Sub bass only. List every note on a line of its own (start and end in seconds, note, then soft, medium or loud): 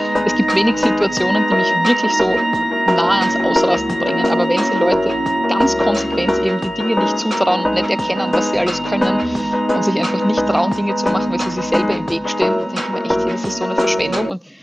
0.15 1.14 G#1 medium
1.17 1.35 F#1 medium
2.19 2.37 A#1 medium
3.08 3.72 F#1 loud
3.76 3.88 C#2 loud
3.90 4.07 F#1 medium
4.92 5.28 A#1 medium
5.26 5.44 E1 medium
5.60 6.26 C#2 medium
6.28 6.46 C#2 medium
6.62 6.80 G#1 medium
7.65 7.83 B1 medium
8.53 9.18 G#1 loud
9.21 9.34 D#2 loud
9.35 9.53 G#1 loud
10.37 10.55 B1 medium
11.05 12.05 G#1 loud
12.08 12.26 F#1 medium
13.10 13.28 A#1 medium
13.98 14.30 F#1 loud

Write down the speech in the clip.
es gibt wenig Situationen, die mich wirklich so nah ans Ausrasten bringen. Aber wenn sie Leute ganz konsequent irgendwie Dinge nicht zutrauen, nicht erkennen, was sie alles können und sich einfach nicht trauen, Dinge zu machen, weil sie sich selber im Weg stehen, dann denke ich mir echt, hey, das ist so eine Verschwendung. Und